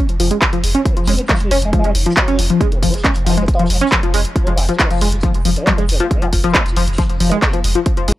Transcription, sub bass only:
0, 0, Header, 1, 2, 480
1, 0, Start_track
1, 0, Key_signature, -4, "minor"
1, 0, Tempo, 437956
1, 937, Time_signature, 4, 2, 24, 8
1, 8905, End_track
2, 0, Start_track
2, 0, Title_t, "Sub bass"
2, 0, Program_c, 0, 38
2, 99, Note_on_c, 0, 29, 78
2, 209, Note_off_c, 0, 29, 0
2, 215, Note_on_c, 0, 29, 99
2, 335, Note_off_c, 0, 29, 0
2, 580, Note_on_c, 0, 29, 75
2, 690, Note_off_c, 0, 29, 0
2, 697, Note_on_c, 0, 29, 100
2, 816, Note_off_c, 0, 29, 0
2, 1058, Note_on_c, 0, 29, 83
2, 1169, Note_off_c, 0, 29, 0
2, 1176, Note_on_c, 0, 29, 103
2, 1295, Note_off_c, 0, 29, 0
2, 1539, Note_on_c, 0, 29, 77
2, 1649, Note_off_c, 0, 29, 0
2, 1655, Note_on_c, 0, 29, 110
2, 1771, Note_off_c, 0, 29, 0
2, 1778, Note_on_c, 0, 29, 79
2, 1894, Note_off_c, 0, 29, 0
2, 2018, Note_on_c, 0, 29, 79
2, 2129, Note_off_c, 0, 29, 0
2, 2136, Note_on_c, 0, 29, 100
2, 2255, Note_off_c, 0, 29, 0
2, 2498, Note_on_c, 0, 29, 76
2, 2610, Note_off_c, 0, 29, 0
2, 2616, Note_on_c, 0, 29, 97
2, 2736, Note_off_c, 0, 29, 0
2, 2977, Note_on_c, 0, 29, 78
2, 3089, Note_off_c, 0, 29, 0
2, 3096, Note_on_c, 0, 29, 97
2, 3215, Note_off_c, 0, 29, 0
2, 3457, Note_on_c, 0, 29, 75
2, 3567, Note_off_c, 0, 29, 0
2, 3574, Note_on_c, 0, 29, 110
2, 3690, Note_off_c, 0, 29, 0
2, 3696, Note_on_c, 0, 29, 81
2, 3813, Note_off_c, 0, 29, 0
2, 3938, Note_on_c, 0, 29, 79
2, 4048, Note_off_c, 0, 29, 0
2, 4054, Note_on_c, 0, 29, 98
2, 4175, Note_off_c, 0, 29, 0
2, 4416, Note_on_c, 0, 29, 78
2, 4527, Note_off_c, 0, 29, 0
2, 4533, Note_on_c, 0, 29, 96
2, 4654, Note_off_c, 0, 29, 0
2, 4895, Note_on_c, 0, 29, 81
2, 5009, Note_off_c, 0, 29, 0
2, 5015, Note_on_c, 0, 29, 105
2, 5135, Note_off_c, 0, 29, 0
2, 5376, Note_on_c, 0, 29, 79
2, 5488, Note_off_c, 0, 29, 0
2, 5495, Note_on_c, 0, 29, 103
2, 5610, Note_off_c, 0, 29, 0
2, 5617, Note_on_c, 0, 29, 84
2, 5734, Note_off_c, 0, 29, 0
2, 5856, Note_on_c, 0, 29, 79
2, 5967, Note_off_c, 0, 29, 0
2, 5973, Note_on_c, 0, 29, 100
2, 6094, Note_off_c, 0, 29, 0
2, 6335, Note_on_c, 0, 29, 75
2, 6448, Note_off_c, 0, 29, 0
2, 6454, Note_on_c, 0, 29, 101
2, 6575, Note_off_c, 0, 29, 0
2, 6818, Note_on_c, 0, 29, 81
2, 6929, Note_off_c, 0, 29, 0
2, 6935, Note_on_c, 0, 29, 99
2, 7055, Note_off_c, 0, 29, 0
2, 7296, Note_on_c, 0, 29, 76
2, 7409, Note_off_c, 0, 29, 0
2, 7415, Note_on_c, 0, 29, 101
2, 7531, Note_off_c, 0, 29, 0
2, 7537, Note_on_c, 0, 29, 82
2, 7654, Note_off_c, 0, 29, 0
2, 7778, Note_on_c, 0, 29, 82
2, 7888, Note_off_c, 0, 29, 0
2, 7895, Note_on_c, 0, 29, 98
2, 8015, Note_off_c, 0, 29, 0
2, 8258, Note_on_c, 0, 29, 78
2, 8371, Note_off_c, 0, 29, 0
2, 8377, Note_on_c, 0, 29, 101
2, 8496, Note_off_c, 0, 29, 0
2, 8739, Note_on_c, 0, 29, 81
2, 8850, Note_off_c, 0, 29, 0
2, 8856, Note_on_c, 0, 29, 100
2, 8905, Note_off_c, 0, 29, 0
2, 8905, End_track
0, 0, End_of_file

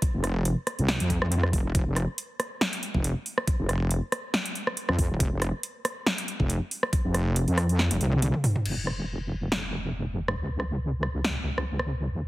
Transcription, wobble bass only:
0, 0, Header, 1, 2, 480
1, 0, Start_track
1, 0, Tempo, 431655
1, 24, Time_signature, 4, 2, 24, 8
1, 13650, End_track
2, 0, Start_track
2, 0, Title_t, "Wobble bass"
2, 0, Program_c, 0, 39
2, 155, Note_on_c, 0, 29, 96
2, 614, Note_off_c, 0, 29, 0
2, 874, Note_on_c, 0, 36, 101
2, 1094, Note_off_c, 0, 36, 0
2, 1114, Note_on_c, 0, 41, 98
2, 1334, Note_off_c, 0, 41, 0
2, 1354, Note_on_c, 0, 41, 96
2, 1686, Note_off_c, 0, 41, 0
2, 1704, Note_on_c, 0, 29, 96
2, 1927, Note_off_c, 0, 29, 0
2, 1944, Note_on_c, 0, 29, 98
2, 2054, Note_off_c, 0, 29, 0
2, 2075, Note_on_c, 0, 29, 96
2, 2294, Note_off_c, 0, 29, 0
2, 3275, Note_on_c, 0, 29, 97
2, 3494, Note_off_c, 0, 29, 0
2, 3995, Note_on_c, 0, 29, 100
2, 4454, Note_off_c, 0, 29, 0
2, 5435, Note_on_c, 0, 41, 94
2, 5654, Note_off_c, 0, 41, 0
2, 5675, Note_on_c, 0, 27, 99
2, 5767, Note_off_c, 0, 27, 0
2, 5784, Note_on_c, 0, 29, 98
2, 5894, Note_off_c, 0, 29, 0
2, 5915, Note_on_c, 0, 29, 101
2, 6134, Note_off_c, 0, 29, 0
2, 7115, Note_on_c, 0, 29, 93
2, 7334, Note_off_c, 0, 29, 0
2, 7836, Note_on_c, 0, 29, 101
2, 8294, Note_off_c, 0, 29, 0
2, 8316, Note_on_c, 0, 41, 102
2, 8774, Note_off_c, 0, 41, 0
2, 8796, Note_on_c, 0, 29, 97
2, 8887, Note_off_c, 0, 29, 0
2, 8906, Note_on_c, 0, 36, 94
2, 9255, Note_off_c, 0, 36, 0
2, 9625, Note_on_c, 0, 29, 81
2, 11523, Note_off_c, 0, 29, 0
2, 11545, Note_on_c, 0, 37, 81
2, 13443, Note_off_c, 0, 37, 0
2, 13465, Note_on_c, 0, 39, 81
2, 13650, Note_off_c, 0, 39, 0
2, 13650, End_track
0, 0, End_of_file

